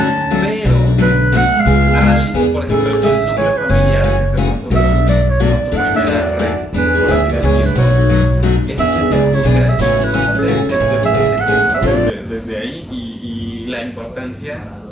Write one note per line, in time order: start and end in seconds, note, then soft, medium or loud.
0.00 0.44 D2 medium
0.00 0.49 C#4 medium
0.00 0.49 A5 loud
0.31 0.42 D3 medium
0.31 0.42 F#3 medium
0.31 0.42 A3 medium
0.31 0.42 C#4 medium
0.31 0.42 F#4 medium
0.64 1.46 B1 medium
0.64 0.85 B2 medium
0.64 0.85 F#3 medium
0.64 0.85 A3 medium
0.64 0.85 D4 medium
0.64 0.85 F#4 medium
0.86 0.97 A3 soft
0.86 0.97 D4 soft
0.86 0.98 F#4 soft
0.98 1.10 B2 medium
0.98 1.30 D3 medium
0.98 1.09 F#3 loud
0.98 1.10 A3 medium
0.98 1.10 D4 medium
0.98 1.10 F#4 medium
0.98 1.39 B4 loud
1.32 1.43 B2 medium
1.32 1.43 F#3 medium
1.32 1.44 A3 medium
1.32 1.55 A3 medium
1.32 1.44 D4 loud
1.32 1.44 F#4 loud
1.37 1.61 F#5 loud
1.55 2.35 G#3 medium
1.59 2.37 F5 loud
1.65 2.20 C#2 medium
1.65 1.86 C#3 medium
1.65 1.86 G#3 medium
1.65 1.86 B3 medium
1.65 1.86 F4 medium
1.65 1.86 G#4 medium
1.87 2.00 B3 soft
1.87 2.00 F4 soft
1.87 2.00 G#4 medium
2.01 2.11 C#3 medium
2.01 2.12 G#3 loud
2.01 2.12 B3 medium
2.01 2.12 F4 medium
2.01 2.12 G#4 medium
2.34 2.61 E2 medium
2.34 2.45 E3 medium
2.34 2.45 B3 medium
2.34 2.45 D4 medium
2.34 2.46 G#4 medium
2.67 3.49 A1 medium
2.67 2.88 C#3 medium
2.67 2.88 E3 medium
2.67 2.88 A3 medium
2.67 2.89 C#4 medium
2.67 2.89 G#4 medium
2.73 3.06 A4 medium
2.90 3.02 A3 soft
2.90 3.02 C#4 soft
2.90 3.02 G#4 soft
3.03 3.13 C#3 medium
3.03 3.14 E3 medium
3.03 3.14 A3 medium
3.03 3.14 C#4 medium
3.03 3.14 G#4 medium
3.03 3.37 E5 loud
3.36 3.47 C#3 medium
3.36 3.47 E3 medium
3.36 3.47 A3 medium
3.36 3.47 C#4 medium
3.36 3.47 G#4 medium
3.36 3.59 C#5 medium
3.57 3.72 B4 medium
3.69 4.51 F#1 medium
3.69 3.89 C#3 medium
3.69 3.89 E3 medium
3.69 3.89 A3 medium
3.69 3.89 C#4 medium
3.69 3.87 F#4 medium
3.69 4.38 C#5 medium
3.89 4.03 A3 soft
3.89 4.03 C#4 medium
3.89 4.02 F#4 soft
4.03 4.15 C#3 medium
4.03 4.15 E3 medium
4.03 4.15 A3 medium
4.03 4.15 C#4 medium
4.03 4.15 F#4 medium
4.37 4.48 C#3 medium
4.37 4.48 E3 medium
4.37 4.48 A3 medium
4.37 4.48 C#4 medium
4.37 4.49 F#4 medium
4.70 5.52 B1 medium
4.70 4.91 B2 medium
4.70 4.91 F#3 medium
4.70 4.91 A3 medium
4.70 4.91 D4 medium
4.70 4.92 F#4 medium
4.75 5.05 E5 loud
4.93 5.05 A3 soft
4.93 5.05 D4 soft
4.93 5.05 F#4 medium
5.06 5.17 B2 medium
5.06 5.17 F#3 medium
5.06 5.17 A3 medium
5.06 5.17 D4 medium
5.06 5.18 F#4 loud
5.06 5.31 D5 loud
5.30 5.41 C#5 medium
5.40 5.50 B2 medium
5.40 5.51 F#3 medium
5.40 5.51 A3 medium
5.40 5.51 D4 medium
5.40 5.51 F#4 loud
5.40 5.78 D5 medium
5.71 6.54 E2 medium
5.71 5.92 E3 medium
5.71 5.92 A3 medium
5.71 5.92 D4 medium
5.71 5.93 E4 medium
5.71 5.92 A4 medium
5.76 5.95 F#5 loud
5.93 6.06 D4 soft
5.93 6.05 E4 soft
5.93 6.06 A4 medium
5.93 6.11 E5 medium
6.06 6.18 E3 medium
6.06 6.18 A3 medium
6.06 6.18 D4 medium
6.06 6.18 E4 medium
6.06 6.62 F#4 medium
6.06 6.18 A4 medium
6.06 6.63 D5 medium
6.39 6.51 E3 medium
6.39 6.51 A3 medium
6.39 6.51 D4 medium
6.39 6.51 E4 medium
6.39 6.51 A4 medium
6.73 7.00 E2 medium
6.73 6.94 E3 medium
6.73 6.94 B3 medium
6.73 6.94 D4 medium
6.73 7.09 D4 medium
6.73 6.94 G#4 medium
6.77 7.13 B4 medium
6.95 7.07 B3 soft
6.95 7.07 D4 soft
6.95 7.08 G#4 medium
7.08 7.37 D2 medium
7.08 7.19 E3 medium
7.08 7.19 B3 medium
7.08 7.20 D4 medium
7.08 7.20 G#4 medium
7.08 7.29 G#4 medium
7.08 7.31 E5 medium
7.29 7.40 F#4 medium
7.29 7.46 D5 medium
7.40 7.71 C#2 medium
7.40 7.54 E3 medium
7.40 7.54 B3 medium
7.40 7.54 D4 medium
7.40 7.62 E4 medium
7.40 7.54 G#4 medium
7.45 7.67 C#5 medium
7.62 7.75 D4 medium
7.62 7.79 B4 medium
7.75 8.57 B1 medium
7.75 7.96 B2 medium
7.75 7.96 F#3 medium
7.75 7.96 A3 medium
7.75 7.97 D#4 medium
7.75 8.43 F#4 medium
7.75 7.96 F#4 medium
7.75 8.45 C#5 medium
7.98 8.08 A3 soft
7.98 8.10 D#4 soft
7.98 8.09 F#4 medium
8.09 8.21 B2 medium
8.09 8.21 F#3 medium
8.09 8.21 A3 medium
8.09 8.21 D#4 medium
8.09 8.21 F#4 medium
8.43 8.54 B2 medium
8.43 8.54 F#3 medium
8.43 8.55 A3 medium
8.43 8.55 D#4 medium
8.43 8.55 F#4 loud
8.77 9.04 E2 medium
8.77 8.98 E3 medium
8.77 8.98 B3 medium
8.77 8.98 D4 medium
8.77 9.09 G#4 medium
8.77 8.97 G#4 medium
8.77 9.14 E5 loud
8.98 9.10 B3 soft
8.98 9.10 D4 medium
8.98 9.11 G#4 medium
9.10 9.39 C#2 medium
9.10 9.22 E3 medium
9.10 9.23 B3 medium
9.10 9.23 D4 medium
9.10 9.23 G#4 medium
9.10 9.33 G#4 medium
9.10 9.36 D5 loud
9.33 9.43 E4 medium
9.33 9.49 C#5 medium
9.43 9.73 B1 medium
9.43 9.56 E3 medium
9.43 9.56 B3 medium
9.43 9.56 D4 medium
9.43 9.65 G#4 medium
9.43 9.57 G#4 medium
9.43 9.70 D5 medium
9.66 9.78 G#4 medium
9.66 9.80 E5 medium
9.78 10.60 A1 medium
9.78 9.99 C#3 medium
9.78 10.00 E3 medium
9.78 9.99 A3 medium
9.78 9.99 C#4 medium
9.78 9.98 E4 medium
9.78 9.99 F#4 medium
9.78 10.05 C#5 loud
10.00 10.13 A3 soft
10.00 10.13 C#4 soft
10.00 10.35 E4 medium
10.00 10.12 F#4 medium
10.00 10.36 B4 medium
10.14 10.24 C#3 medium
10.14 10.25 E3 medium
10.14 10.25 A3 medium
10.14 10.25 C#4 medium
10.14 10.25 F#4 medium
10.35 10.66 C#4 medium
10.35 10.68 A4 medium
10.47 10.58 C#3 medium
10.47 10.59 E3 medium
10.47 10.58 A3 medium
10.47 10.59 C#4 medium
10.47 10.59 F#4 medium
10.69 11.00 E4 medium
10.69 11.01 C#5 medium
10.80 11.61 A1 medium
10.80 11.00 C#3 medium
10.80 11.00 E3 medium
10.80 11.00 A3 medium
10.80 11.00 C#4 medium
10.80 11.00 G#4 medium
11.01 11.14 A3 soft
11.01 11.13 C#4 soft
11.01 11.14 G#4 medium
11.01 11.34 G#4 medium
11.05 11.42 E5 loud
11.14 11.25 C#3 medium
11.14 11.25 E3 medium
11.14 11.26 A3 medium
11.14 11.25 C#4 medium
11.14 11.26 G#4 medium
11.37 11.69 A4 medium
11.37 11.72 F#5 loud
11.47 11.59 C#3 medium
11.47 11.59 E3 medium
11.47 11.59 A3 medium
11.47 11.59 C#4 medium
11.47 11.59 G#4 medium
11.70 11.82 G#4 medium
11.74 11.84 E5 medium
11.81 12.09 A1 medium
11.81 12.02 C3 medium
11.81 12.03 F3 medium
11.81 12.03 C4 medium
11.81 12.02 D4 medium
11.81 12.10 F4 medium
11.81 12.02 A4 medium
11.86 12.10 D5 loud
12.03 12.10 C4 soft
12.03 12.10 D4 medium
12.03 12.10 A4 medium